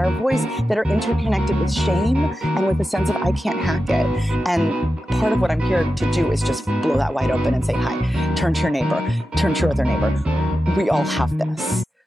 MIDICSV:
0, 0, Header, 1, 5, 480
1, 0, Start_track
1, 0, Key_signature, -6, "minor"
1, 0, Tempo, 530035
1, 1608, Time_signature, 4, 2, 24, 8
1, 10720, End_track
2, 0, Start_track
2, 0, Title_t, "Clean electric guitar"
2, 0, Program_c, 0, 27
2, 36, Note_on_c, 0, 70, 61
2, 41, Note_on_c, 0, 66, 53
2, 49, Note_on_c, 0, 58, 48
2, 49, Note_on_c, 0, 61, 50
2, 142, Note_off_c, 0, 58, 0
2, 153, Note_off_c, 0, 61, 0
2, 155, Note_off_c, 0, 66, 0
2, 161, Note_off_c, 0, 70, 0
2, 275, Note_on_c, 0, 70, 90
2, 283, Note_on_c, 0, 66, 68
2, 286, Note_on_c, 0, 61, 76
2, 291, Note_on_c, 0, 58, 70
2, 382, Note_off_c, 0, 58, 0
2, 386, Note_off_c, 0, 61, 0
2, 393, Note_on_c, 0, 58, 52
2, 394, Note_off_c, 0, 66, 0
2, 397, Note_on_c, 0, 61, 60
2, 399, Note_off_c, 0, 70, 0
2, 405, Note_on_c, 0, 66, 62
2, 410, Note_on_c, 0, 70, 65
2, 509, Note_off_c, 0, 70, 0
2, 515, Note_off_c, 0, 66, 0
2, 519, Note_off_c, 0, 61, 0
2, 520, Note_off_c, 0, 58, 0
2, 769, Note_on_c, 0, 70, 53
2, 773, Note_on_c, 0, 66, 49
2, 782, Note_on_c, 0, 61, 46
2, 785, Note_on_c, 0, 58, 41
2, 876, Note_off_c, 0, 58, 0
2, 880, Note_off_c, 0, 61, 0
2, 883, Note_off_c, 0, 66, 0
2, 887, Note_on_c, 0, 58, 82
2, 888, Note_off_c, 0, 70, 0
2, 890, Note_on_c, 0, 61, 80
2, 894, Note_on_c, 0, 66, 97
2, 899, Note_on_c, 0, 70, 84
2, 996, Note_off_c, 0, 70, 0
2, 1008, Note_off_c, 0, 66, 0
2, 1009, Note_off_c, 0, 61, 0
2, 1068, Note_off_c, 0, 58, 0
2, 1242, Note_on_c, 0, 70, 69
2, 1253, Note_on_c, 0, 66, 77
2, 1257, Note_on_c, 0, 61, 64
2, 1264, Note_on_c, 0, 58, 63
2, 1352, Note_off_c, 0, 58, 0
2, 1360, Note_off_c, 0, 61, 0
2, 1363, Note_on_c, 0, 58, 54
2, 1365, Note_off_c, 0, 66, 0
2, 1371, Note_on_c, 0, 61, 58
2, 1376, Note_on_c, 0, 66, 61
2, 1377, Note_off_c, 0, 70, 0
2, 1381, Note_on_c, 0, 73, 65
2, 1484, Note_off_c, 0, 66, 0
2, 1485, Note_off_c, 0, 58, 0
2, 1486, Note_off_c, 0, 73, 0
2, 1489, Note_off_c, 0, 61, 0
2, 1591, Note_on_c, 0, 58, 89
2, 1600, Note_on_c, 0, 61, 89
2, 1603, Note_on_c, 0, 66, 91
2, 1610, Note_on_c, 0, 70, 90
2, 1821, Note_off_c, 0, 58, 0
2, 1825, Note_off_c, 0, 61, 0
2, 1827, Note_off_c, 0, 66, 0
2, 1830, Note_off_c, 0, 70, 0
2, 1948, Note_on_c, 0, 70, 59
2, 1952, Note_on_c, 0, 66, 59
2, 1953, Note_on_c, 0, 61, 55
2, 1965, Note_on_c, 0, 58, 52
2, 2066, Note_off_c, 0, 58, 0
2, 2071, Note_off_c, 0, 61, 0
2, 2075, Note_off_c, 0, 66, 0
2, 2078, Note_off_c, 0, 70, 0
2, 2183, Note_on_c, 0, 70, 86
2, 2191, Note_on_c, 0, 66, 80
2, 2199, Note_on_c, 0, 61, 72
2, 2200, Note_on_c, 0, 58, 65
2, 2295, Note_off_c, 0, 58, 0
2, 2300, Note_off_c, 0, 61, 0
2, 2306, Note_off_c, 0, 66, 0
2, 2306, Note_on_c, 0, 58, 57
2, 2311, Note_on_c, 0, 61, 54
2, 2313, Note_off_c, 0, 70, 0
2, 2317, Note_on_c, 0, 66, 56
2, 2324, Note_on_c, 0, 70, 69
2, 2413, Note_off_c, 0, 70, 0
2, 2419, Note_off_c, 0, 66, 0
2, 2424, Note_off_c, 0, 61, 0
2, 2437, Note_off_c, 0, 58, 0
2, 2661, Note_on_c, 0, 70, 53
2, 2664, Note_on_c, 0, 66, 50
2, 2669, Note_on_c, 0, 61, 45
2, 2677, Note_on_c, 0, 58, 42
2, 2773, Note_off_c, 0, 58, 0
2, 2774, Note_off_c, 0, 61, 0
2, 2784, Note_on_c, 0, 58, 91
2, 2785, Note_on_c, 0, 61, 84
2, 2788, Note_off_c, 0, 66, 0
2, 2795, Note_off_c, 0, 70, 0
2, 2799, Note_on_c, 0, 66, 96
2, 2804, Note_on_c, 0, 70, 100
2, 2898, Note_off_c, 0, 70, 0
2, 2910, Note_off_c, 0, 66, 0
2, 2917, Note_off_c, 0, 61, 0
2, 2949, Note_off_c, 0, 58, 0
2, 3140, Note_on_c, 0, 70, 83
2, 3146, Note_on_c, 0, 66, 81
2, 3149, Note_on_c, 0, 61, 79
2, 3158, Note_on_c, 0, 58, 73
2, 3247, Note_off_c, 0, 58, 0
2, 3256, Note_off_c, 0, 61, 0
2, 3258, Note_on_c, 0, 58, 61
2, 3259, Note_off_c, 0, 66, 0
2, 3267, Note_on_c, 0, 61, 70
2, 3270, Note_on_c, 0, 66, 84
2, 3272, Note_off_c, 0, 70, 0
2, 3275, Note_on_c, 0, 73, 78
2, 3387, Note_off_c, 0, 66, 0
2, 3388, Note_off_c, 0, 73, 0
2, 3391, Note_off_c, 0, 61, 0
2, 3393, Note_off_c, 0, 58, 0
2, 3512, Note_on_c, 0, 59, 95
2, 3519, Note_on_c, 0, 63, 90
2, 3524, Note_on_c, 0, 66, 104
2, 3532, Note_on_c, 0, 71, 102
2, 3741, Note_off_c, 0, 59, 0
2, 3745, Note_off_c, 0, 63, 0
2, 3747, Note_off_c, 0, 66, 0
2, 3751, Note_off_c, 0, 71, 0
2, 3887, Note_on_c, 0, 71, 55
2, 3898, Note_on_c, 0, 66, 61
2, 3900, Note_on_c, 0, 63, 52
2, 3908, Note_on_c, 0, 59, 54
2, 4000, Note_off_c, 0, 59, 0
2, 4008, Note_off_c, 0, 71, 0
2, 4011, Note_off_c, 0, 63, 0
2, 4013, Note_off_c, 0, 66, 0
2, 4135, Note_on_c, 0, 71, 71
2, 4143, Note_on_c, 0, 63, 77
2, 4144, Note_on_c, 0, 66, 84
2, 4147, Note_on_c, 0, 59, 70
2, 4236, Note_off_c, 0, 59, 0
2, 4247, Note_on_c, 0, 59, 57
2, 4250, Note_off_c, 0, 63, 0
2, 4253, Note_off_c, 0, 66, 0
2, 4257, Note_off_c, 0, 71, 0
2, 4261, Note_on_c, 0, 63, 67
2, 4264, Note_on_c, 0, 66, 61
2, 4268, Note_on_c, 0, 71, 70
2, 4365, Note_off_c, 0, 71, 0
2, 4368, Note_off_c, 0, 59, 0
2, 4371, Note_off_c, 0, 66, 0
2, 4374, Note_off_c, 0, 63, 0
2, 4603, Note_on_c, 0, 71, 50
2, 4613, Note_on_c, 0, 66, 53
2, 4617, Note_on_c, 0, 63, 47
2, 4618, Note_on_c, 0, 59, 50
2, 4710, Note_off_c, 0, 59, 0
2, 4717, Note_off_c, 0, 63, 0
2, 4720, Note_off_c, 0, 66, 0
2, 4721, Note_on_c, 0, 59, 83
2, 4726, Note_off_c, 0, 71, 0
2, 4728, Note_on_c, 0, 63, 88
2, 4731, Note_on_c, 0, 66, 95
2, 4739, Note_on_c, 0, 71, 93
2, 4830, Note_off_c, 0, 71, 0
2, 4835, Note_off_c, 0, 66, 0
2, 4844, Note_off_c, 0, 63, 0
2, 4878, Note_off_c, 0, 59, 0
2, 5070, Note_on_c, 0, 71, 77
2, 5083, Note_on_c, 0, 66, 78
2, 5086, Note_on_c, 0, 63, 65
2, 5089, Note_on_c, 0, 59, 72
2, 5195, Note_off_c, 0, 59, 0
2, 5196, Note_off_c, 0, 63, 0
2, 5202, Note_off_c, 0, 66, 0
2, 5205, Note_on_c, 0, 59, 69
2, 5207, Note_on_c, 0, 63, 70
2, 5213, Note_on_c, 0, 66, 69
2, 5218, Note_off_c, 0, 71, 0
2, 5221, Note_on_c, 0, 73, 79
2, 5307, Note_off_c, 0, 66, 0
2, 5309, Note_off_c, 0, 73, 0
2, 5314, Note_off_c, 0, 63, 0
2, 5327, Note_off_c, 0, 59, 0
2, 5436, Note_on_c, 0, 59, 85
2, 5446, Note_on_c, 0, 63, 85
2, 5452, Note_on_c, 0, 66, 85
2, 5454, Note_on_c, 0, 71, 90
2, 5663, Note_off_c, 0, 59, 0
2, 5668, Note_off_c, 0, 63, 0
2, 5671, Note_off_c, 0, 66, 0
2, 5672, Note_off_c, 0, 71, 0
2, 5806, Note_on_c, 0, 71, 56
2, 5814, Note_on_c, 0, 66, 63
2, 5818, Note_on_c, 0, 63, 56
2, 5821, Note_on_c, 0, 59, 53
2, 5918, Note_off_c, 0, 59, 0
2, 5918, Note_off_c, 0, 63, 0
2, 5922, Note_off_c, 0, 66, 0
2, 5923, Note_off_c, 0, 71, 0
2, 6042, Note_on_c, 0, 71, 70
2, 6050, Note_on_c, 0, 66, 70
2, 6055, Note_on_c, 0, 63, 69
2, 6064, Note_on_c, 0, 59, 65
2, 6156, Note_off_c, 0, 63, 0
2, 6158, Note_off_c, 0, 59, 0
2, 6167, Note_off_c, 0, 66, 0
2, 6167, Note_on_c, 0, 63, 51
2, 6168, Note_off_c, 0, 71, 0
2, 6169, Note_on_c, 0, 59, 56
2, 6178, Note_on_c, 0, 66, 54
2, 6179, Note_on_c, 0, 71, 51
2, 6274, Note_off_c, 0, 71, 0
2, 6279, Note_off_c, 0, 66, 0
2, 6287, Note_off_c, 0, 63, 0
2, 6288, Note_off_c, 0, 59, 0
2, 6525, Note_on_c, 0, 71, 53
2, 6527, Note_on_c, 0, 66, 51
2, 6534, Note_on_c, 0, 59, 41
2, 6535, Note_on_c, 0, 63, 44
2, 6634, Note_off_c, 0, 59, 0
2, 6645, Note_on_c, 0, 59, 76
2, 6646, Note_off_c, 0, 63, 0
2, 6646, Note_off_c, 0, 71, 0
2, 6647, Note_off_c, 0, 66, 0
2, 6657, Note_on_c, 0, 63, 87
2, 6659, Note_on_c, 0, 66, 86
2, 6668, Note_on_c, 0, 71, 84
2, 6763, Note_off_c, 0, 71, 0
2, 6766, Note_off_c, 0, 66, 0
2, 6770, Note_off_c, 0, 63, 0
2, 6799, Note_off_c, 0, 59, 0
2, 7004, Note_on_c, 0, 71, 82
2, 7015, Note_on_c, 0, 66, 75
2, 7018, Note_on_c, 0, 63, 70
2, 7026, Note_on_c, 0, 59, 62
2, 7109, Note_off_c, 0, 59, 0
2, 7116, Note_off_c, 0, 63, 0
2, 7120, Note_on_c, 0, 59, 64
2, 7126, Note_off_c, 0, 66, 0
2, 7127, Note_on_c, 0, 63, 63
2, 7132, Note_off_c, 0, 71, 0
2, 7136, Note_on_c, 0, 73, 76
2, 7137, Note_on_c, 0, 66, 73
2, 7243, Note_off_c, 0, 59, 0
2, 7246, Note_off_c, 0, 66, 0
2, 7247, Note_off_c, 0, 63, 0
2, 7251, Note_off_c, 0, 73, 0
2, 7375, Note_on_c, 0, 61, 87
2, 7378, Note_on_c, 0, 54, 78
2, 7385, Note_on_c, 0, 63, 80
2, 7395, Note_on_c, 0, 70, 83
2, 7592, Note_off_c, 0, 61, 0
2, 7593, Note_off_c, 0, 54, 0
2, 7597, Note_off_c, 0, 63, 0
2, 7602, Note_off_c, 0, 70, 0
2, 7736, Note_on_c, 0, 70, 64
2, 7745, Note_on_c, 0, 63, 60
2, 7747, Note_on_c, 0, 61, 46
2, 7757, Note_on_c, 0, 54, 50
2, 7839, Note_off_c, 0, 54, 0
2, 7845, Note_off_c, 0, 61, 0
2, 7847, Note_off_c, 0, 70, 0
2, 7852, Note_off_c, 0, 63, 0
2, 7976, Note_on_c, 0, 70, 85
2, 7979, Note_on_c, 0, 63, 69
2, 7987, Note_on_c, 0, 61, 74
2, 7989, Note_on_c, 0, 54, 62
2, 8071, Note_off_c, 0, 54, 0
2, 8082, Note_off_c, 0, 61, 0
2, 8082, Note_on_c, 0, 54, 54
2, 8084, Note_off_c, 0, 63, 0
2, 8092, Note_off_c, 0, 70, 0
2, 8093, Note_on_c, 0, 61, 64
2, 8094, Note_on_c, 0, 63, 63
2, 8103, Note_on_c, 0, 70, 65
2, 8200, Note_off_c, 0, 70, 0
2, 8203, Note_off_c, 0, 63, 0
2, 8205, Note_off_c, 0, 54, 0
2, 8210, Note_off_c, 0, 61, 0
2, 8443, Note_on_c, 0, 70, 57
2, 8445, Note_on_c, 0, 63, 49
2, 8454, Note_on_c, 0, 61, 45
2, 8459, Note_on_c, 0, 54, 48
2, 8563, Note_off_c, 0, 54, 0
2, 8565, Note_off_c, 0, 70, 0
2, 8566, Note_off_c, 0, 63, 0
2, 8570, Note_off_c, 0, 61, 0
2, 8574, Note_on_c, 0, 54, 75
2, 8581, Note_on_c, 0, 61, 80
2, 8587, Note_on_c, 0, 63, 82
2, 8590, Note_on_c, 0, 70, 85
2, 8681, Note_off_c, 0, 70, 0
2, 8689, Note_off_c, 0, 63, 0
2, 8696, Note_off_c, 0, 61, 0
2, 8724, Note_off_c, 0, 54, 0
2, 8921, Note_on_c, 0, 70, 88
2, 8930, Note_on_c, 0, 63, 77
2, 8938, Note_on_c, 0, 54, 70
2, 8939, Note_on_c, 0, 61, 71
2, 9032, Note_off_c, 0, 54, 0
2, 9039, Note_off_c, 0, 61, 0
2, 9043, Note_on_c, 0, 54, 56
2, 9044, Note_off_c, 0, 63, 0
2, 9050, Note_on_c, 0, 61, 67
2, 9055, Note_on_c, 0, 63, 59
2, 9061, Note_off_c, 0, 70, 0
2, 9064, Note_on_c, 0, 73, 66
2, 9158, Note_off_c, 0, 73, 0
2, 9161, Note_off_c, 0, 61, 0
2, 9162, Note_off_c, 0, 63, 0
2, 9165, Note_off_c, 0, 54, 0
2, 9284, Note_on_c, 0, 54, 86
2, 9287, Note_on_c, 0, 61, 96
2, 9297, Note_on_c, 0, 63, 95
2, 9300, Note_on_c, 0, 70, 102
2, 9507, Note_off_c, 0, 54, 0
2, 9508, Note_off_c, 0, 61, 0
2, 9513, Note_off_c, 0, 63, 0
2, 9514, Note_off_c, 0, 70, 0
2, 9652, Note_on_c, 0, 70, 73
2, 9658, Note_on_c, 0, 63, 65
2, 9665, Note_on_c, 0, 61, 61
2, 9668, Note_on_c, 0, 54, 54
2, 9769, Note_off_c, 0, 54, 0
2, 9770, Note_off_c, 0, 70, 0
2, 9771, Note_off_c, 0, 61, 0
2, 9772, Note_off_c, 0, 63, 0
2, 9898, Note_on_c, 0, 70, 66
2, 9908, Note_on_c, 0, 63, 74
2, 9912, Note_on_c, 0, 61, 64
2, 9914, Note_on_c, 0, 54, 65
2, 10010, Note_off_c, 0, 54, 0
2, 10020, Note_on_c, 0, 54, 54
2, 10023, Note_off_c, 0, 61, 0
2, 10026, Note_off_c, 0, 70, 0
2, 10028, Note_off_c, 0, 63, 0
2, 10034, Note_on_c, 0, 61, 56
2, 10037, Note_on_c, 0, 70, 52
2, 10038, Note_on_c, 0, 63, 57
2, 10119, Note_off_c, 0, 70, 0
2, 10123, Note_off_c, 0, 63, 0
2, 10130, Note_off_c, 0, 61, 0
2, 10134, Note_off_c, 0, 54, 0
2, 10482, Note_on_c, 0, 54, 83
2, 10495, Note_on_c, 0, 61, 84
2, 10500, Note_on_c, 0, 63, 85
2, 10504, Note_on_c, 0, 70, 99
2, 10602, Note_off_c, 0, 70, 0
2, 10608, Note_off_c, 0, 63, 0
2, 10614, Note_off_c, 0, 61, 0
2, 10666, Note_off_c, 0, 54, 0
2, 10720, End_track
3, 0, Start_track
3, 0, Title_t, "Fingered electric bass"
3, 0, Program_c, 1, 33
3, 0, Note_on_c, 1, 39, 100
3, 118, Note_off_c, 1, 39, 0
3, 288, Note_on_c, 1, 51, 93
3, 382, Note_off_c, 1, 51, 0
3, 531, Note_on_c, 1, 46, 87
3, 624, Note_off_c, 1, 46, 0
3, 769, Note_on_c, 1, 39, 88
3, 863, Note_off_c, 1, 39, 0
3, 1013, Note_on_c, 1, 39, 92
3, 1106, Note_off_c, 1, 39, 0
3, 1130, Note_on_c, 1, 37, 81
3, 1318, Note_off_c, 1, 37, 0
3, 1369, Note_on_c, 1, 37, 89
3, 1557, Note_off_c, 1, 37, 0
3, 1607, Note_on_c, 1, 39, 88
3, 1796, Note_off_c, 1, 39, 0
3, 1856, Note_on_c, 1, 39, 99
3, 2042, Note_off_c, 1, 39, 0
3, 2209, Note_on_c, 1, 51, 83
3, 2303, Note_off_c, 1, 51, 0
3, 2453, Note_on_c, 1, 39, 86
3, 2546, Note_off_c, 1, 39, 0
3, 2696, Note_on_c, 1, 39, 83
3, 2788, Note_off_c, 1, 39, 0
3, 2938, Note_on_c, 1, 37, 86
3, 3029, Note_off_c, 1, 37, 0
3, 3290, Note_on_c, 1, 30, 80
3, 3478, Note_off_c, 1, 30, 0
3, 3529, Note_on_c, 1, 32, 105
3, 3718, Note_off_c, 1, 32, 0
3, 3768, Note_on_c, 1, 32, 99
3, 3957, Note_off_c, 1, 32, 0
3, 4137, Note_on_c, 1, 44, 90
3, 4228, Note_off_c, 1, 44, 0
3, 4370, Note_on_c, 1, 39, 80
3, 4464, Note_off_c, 1, 39, 0
3, 4617, Note_on_c, 1, 35, 87
3, 4708, Note_off_c, 1, 35, 0
3, 4845, Note_on_c, 1, 35, 79
3, 4941, Note_off_c, 1, 35, 0
3, 4969, Note_on_c, 1, 34, 73
3, 5158, Note_off_c, 1, 34, 0
3, 5209, Note_on_c, 1, 30, 82
3, 5398, Note_off_c, 1, 30, 0
3, 5443, Note_on_c, 1, 32, 102
3, 5634, Note_off_c, 1, 32, 0
3, 5681, Note_on_c, 1, 32, 98
3, 5873, Note_off_c, 1, 32, 0
3, 6040, Note_on_c, 1, 44, 85
3, 6138, Note_off_c, 1, 44, 0
3, 6287, Note_on_c, 1, 32, 75
3, 6382, Note_off_c, 1, 32, 0
3, 6528, Note_on_c, 1, 32, 93
3, 6622, Note_off_c, 1, 32, 0
3, 6641, Note_on_c, 1, 30, 79
3, 6738, Note_off_c, 1, 30, 0
3, 6761, Note_on_c, 1, 35, 85
3, 6858, Note_off_c, 1, 35, 0
3, 6888, Note_on_c, 1, 32, 76
3, 6982, Note_off_c, 1, 32, 0
3, 7006, Note_on_c, 1, 34, 72
3, 7101, Note_off_c, 1, 34, 0
3, 7249, Note_on_c, 1, 35, 81
3, 7343, Note_off_c, 1, 35, 0
3, 7370, Note_on_c, 1, 39, 108
3, 7558, Note_off_c, 1, 39, 0
3, 7612, Note_on_c, 1, 39, 95
3, 7799, Note_off_c, 1, 39, 0
3, 7974, Note_on_c, 1, 51, 80
3, 8066, Note_off_c, 1, 51, 0
3, 8222, Note_on_c, 1, 46, 85
3, 8311, Note_off_c, 1, 46, 0
3, 8462, Note_on_c, 1, 39, 86
3, 8551, Note_off_c, 1, 39, 0
3, 8690, Note_on_c, 1, 39, 85
3, 8784, Note_off_c, 1, 39, 0
3, 8812, Note_on_c, 1, 37, 83
3, 8999, Note_off_c, 1, 37, 0
3, 9049, Note_on_c, 1, 37, 87
3, 9237, Note_off_c, 1, 37, 0
3, 9292, Note_on_c, 1, 39, 105
3, 9479, Note_off_c, 1, 39, 0
3, 9523, Note_on_c, 1, 39, 90
3, 9713, Note_off_c, 1, 39, 0
3, 9881, Note_on_c, 1, 51, 94
3, 9978, Note_off_c, 1, 51, 0
3, 10121, Note_on_c, 1, 39, 77
3, 10218, Note_off_c, 1, 39, 0
3, 10246, Note_on_c, 1, 51, 94
3, 10435, Note_off_c, 1, 51, 0
3, 10611, Note_on_c, 1, 46, 84
3, 10704, Note_off_c, 1, 46, 0
3, 10720, End_track
4, 0, Start_track
4, 0, Title_t, "Muted clean electric guitar strokes"
4, 153, Note_on_c, 9, 29, 47
4, 244, Note_off_c, 9, 29, 0
4, 520, Note_on_c, 9, 29, 42
4, 611, Note_off_c, 9, 29, 0
4, 650, Note_on_c, 9, 29, 45
4, 740, Note_off_c, 9, 29, 0
4, 1007, Note_on_c, 9, 29, 40
4, 1097, Note_off_c, 9, 29, 0
4, 1128, Note_on_c, 9, 29, 41
4, 1219, Note_off_c, 9, 29, 0
4, 1490, Note_on_c, 9, 29, 57
4, 1581, Note_off_c, 9, 29, 0
4, 1838, Note_on_c, 9, 29, 33
4, 1929, Note_off_c, 9, 29, 0
4, 2077, Note_on_c, 9, 29, 36
4, 2168, Note_off_c, 9, 29, 0
4, 2424, Note_on_c, 9, 29, 57
4, 2515, Note_off_c, 9, 29, 0
4, 2543, Note_on_c, 9, 29, 44
4, 2633, Note_off_c, 9, 29, 0
4, 2909, Note_on_c, 9, 29, 48
4, 2999, Note_off_c, 9, 29, 0
4, 3022, Note_on_c, 9, 29, 41
4, 3112, Note_off_c, 9, 29, 0
4, 3392, Note_on_c, 9, 29, 55
4, 3482, Note_off_c, 9, 29, 0
4, 3768, Note_on_c, 9, 29, 37
4, 3858, Note_off_c, 9, 29, 0
4, 4011, Note_on_c, 9, 29, 38
4, 4102, Note_off_c, 9, 29, 0
4, 4376, Note_on_c, 9, 29, 45
4, 4467, Note_off_c, 9, 29, 0
4, 4501, Note_on_c, 9, 29, 39
4, 4592, Note_off_c, 9, 29, 0
4, 4841, Note_on_c, 9, 29, 50
4, 4931, Note_off_c, 9, 29, 0
4, 4955, Note_on_c, 9, 29, 36
4, 5045, Note_off_c, 9, 29, 0
4, 5312, Note_on_c, 9, 29, 51
4, 5403, Note_off_c, 9, 29, 0
4, 5688, Note_on_c, 9, 29, 46
4, 5778, Note_off_c, 9, 29, 0
4, 5929, Note_on_c, 9, 29, 45
4, 6019, Note_off_c, 9, 29, 0
4, 6285, Note_on_c, 9, 29, 50
4, 6376, Note_off_c, 9, 29, 0
4, 6418, Note_on_c, 9, 29, 40
4, 6509, Note_off_c, 9, 29, 0
4, 6774, Note_on_c, 9, 29, 43
4, 6864, Note_off_c, 9, 29, 0
4, 6898, Note_on_c, 9, 29, 47
4, 6988, Note_off_c, 9, 29, 0
4, 7254, Note_on_c, 9, 29, 47
4, 7345, Note_off_c, 9, 29, 0
4, 7613, Note_on_c, 9, 29, 40
4, 7704, Note_off_c, 9, 29, 0
4, 7849, Note_on_c, 9, 29, 30
4, 7940, Note_off_c, 9, 29, 0
4, 8211, Note_on_c, 9, 29, 34
4, 8302, Note_off_c, 9, 29, 0
4, 8330, Note_on_c, 9, 29, 46
4, 8420, Note_off_c, 9, 29, 0
4, 8692, Note_on_c, 9, 29, 46
4, 8782, Note_off_c, 9, 29, 0
4, 8807, Note_on_c, 9, 29, 41
4, 8898, Note_off_c, 9, 29, 0
4, 9162, Note_on_c, 9, 29, 48
4, 9253, Note_off_c, 9, 29, 0
4, 9541, Note_on_c, 9, 29, 40
4, 9631, Note_off_c, 9, 29, 0
4, 9780, Note_on_c, 9, 29, 41
4, 9871, Note_off_c, 9, 29, 0
4, 10129, Note_on_c, 9, 29, 53
4, 10220, Note_off_c, 9, 29, 0
4, 10362, Note_on_c, 9, 29, 46
4, 10453, Note_off_c, 9, 29, 0
4, 10613, Note_on_c, 9, 29, 47
4, 10704, Note_off_c, 9, 29, 0
4, 10720, End_track
5, 0, Start_track
5, 0, Title_t, "Muted fingered electric bass strokes"
5, 171, Note_on_c, 9, 29, 43
5, 261, Note_off_c, 9, 29, 0
5, 2093, Note_on_c, 9, 29, 45
5, 2184, Note_off_c, 9, 29, 0
5, 7852, Note_on_c, 9, 29, 44
5, 7943, Note_off_c, 9, 29, 0
5, 10720, End_track
0, 0, End_of_file